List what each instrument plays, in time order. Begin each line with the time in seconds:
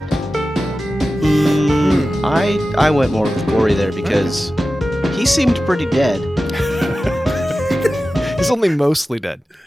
Already playing: tine electric piano C#4 A#4
0.11 fingered electric bass G1, tine electric piano F3 B3 D4 G4, kick, snare, closed hi-hat, tambourine, muted conga, low conga
0.22 closed hi-hat, muted conga
0.33 fingered electric bass D2, vibraphone A3, alto saxophone A4, closed hi-hat, tambourine, high conga
0.55 fingered electric bass B1, tine electric piano F3 B3 D4 G4, clean electric guitar D4 F4 B4, snare, closed hi-hat, tambourine
0.68 muted conga, high conga
0.79 vibraphone G3, alto saxophone G4, closed hi-hat, tambourine, low conga
0.90 fingered electric bass B1
1.00 tine electric piano F3 B3 D4 G4, kick, snare, closed hi-hat, tambourine
1.14 muted conga
1.23 fingered electric bass A1, vibraphone G3, alto saxophone G4, kick, closed hi-hat, tambourine
1.34 closed hi-hat, high conga
1.45 tine electric piano F3 B3 D4 G4, clean electric guitar D4 F4 B4, snare, closed hi-hat, tambourine, muted conga
1.60 muted conga, high conga
1.68 fingered electric bass E1, vibraphone A3, clean electric guitar D4 F4 B4, alto saxophone A4, kick, closed hi-hat, tambourine
1.72 high conga, low conga
1.90 fingered electric bass F1, tine electric piano F3 C4 D#4 G#4, vibraphone G#3, alto saxophone G#4, kick, snare, closed hi-hat, tambourine, low conga
2.13 fingered electric bass C2, closed hi-hat, tambourine, high conga
2.35 fingered electric bass G#1, tine electric piano F3 C4 D#4 G#4, clean electric guitar D#4 G#4 C5, snare, closed hi-hat, tambourine
2.48 muted conga, high conga
2.58 closed hi-hat, tambourine, low conga
2.69 fingered electric bass G#1
2.79 tine electric piano F3 C4 D#4 G#4, kick, snare, closed hi-hat, tambourine
2.93 muted conga
3.03 fingered electric bass G1, kick, closed hi-hat, tambourine
3.13 closed hi-hat, high conga
3.24 tine electric piano F3 C4 D#4 G4, clean electric guitar D#4 G#4 C5, snare, tambourine, muted conga
3.36 fingered electric bass G#1, snare, high conga
3.46 fingered electric bass D#1, clean electric guitar D#4 G#4 C5, alto saxophone G4, snare, tambourine, high conga, low conga
3.58 fingered electric bass E1, snare
3.68 fingered electric bass F1, tine electric piano F3 C4 D#4 G#4, alto saxophone G#4, kick, snare, closed hi-hat
3.81 closed hi-hat, muted conga
3.92 closed hi-hat, high conga
4.02 fingered electric bass F1
4.12 fingered electric bass G1, tine electric piano F3 C4 D#4 F4, clean electric guitar C4 D#4 G#4, alto saxophone G#4, snare, closed hi-hat
4.24 high conga
4.35 closed hi-hat, low conga
4.47 fingered electric bass F1
4.58 fingered electric bass C#2, tine electric piano F3 C4 C#4 G#4, alto saxophone C5, kick, snare, closed hi-hat
4.80 fingered electric bass C2, tine electric piano F3 C4 C#4 G#4, alto saxophone A#4, kick, closed hi-hat
4.91 fingered electric bass C#2, closed hi-hat, high conga
5.03 tine electric piano F3 C4 C#4 G#4, clean electric guitar C4 F4 G#4, snare, closed hi-hat, muted conga
5.15 muted conga, high conga
5.25 fingered electric bass G#1, alto saxophone C#5, kick, snare, closed hi-hat, high conga, low conga
5.35 fingered electric bass E1
5.47 fingered electric bass F1, tine electric piano F3 C4 D#4 G#4, alto saxophone C5, kick, snare, closed hi-hat
5.59 muted conga
5.70 alto saxophone A#4, closed hi-hat, high conga
5.79 fingered electric bass F1
5.91 fingered electric bass G1, tine electric piano F3 C4 D#4 G4, clean electric guitar C4 D#4 G#4, alto saxophone G#4, snare, closed hi-hat
5.98 tine electric piano G#4
6.03 muted conga, high conga
6.14 closed hi-hat, low conga
6.25 fingered electric bass F1
6.36 fingered electric bass D#2, tine electric piano G3 C4 D#4 A#4, alto saxophone A#4, kick, snare, closed hi-hat
6.59 fingered electric bass C#2, tine electric piano G3 C4 D#4 A#4, alto saxophone A#4, kick, closed hi-hat
6.70 fingered electric bass D#2, closed hi-hat, high conga
6.81 tine electric piano G3 C4 D#4 F4, clean electric guitar A#3 D#4 G4, snare, closed hi-hat
6.92 muted conga, high conga
7.03 fingered electric bass A#1, alto saxophone C5, kick, closed hi-hat, high conga, low conga
7.13 fingered electric bass E2
7.25 fingered electric bass F1, tine electric piano F3 C4 D#4 G#4, alto saxophone D#5, kick, snare, closed hi-hat
7.37 closed hi-hat
7.48 closed hi-hat, high conga
7.58 fingered electric bass F1, alto saxophone C5
7.69 fingered electric bass G1, tine electric piano F3 C4 D#4 G4, clean electric guitar C4 D#4 G#4, snare, closed hi-hat
7.82 high conga
7.92 alto saxophone C#5, closed hi-hat, low conga
8.04 fingered electric bass F1
8.13 fingered electric bass A#1, tine electric piano F3 A#3 C#4 G#4, alto saxophone D#5, kick, snare, closed hi-hat
8.26 muted conga
8.36 fingered electric bass A#2, tine electric piano F3 A#3 C#4 G#4, alto saxophone C#5, kick, closed hi-hat
8.48 closed hi-hat, high conga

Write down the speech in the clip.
Mm, Hmm. I I went more with Corey there because he seemed pretty dead. He's only mostly dead.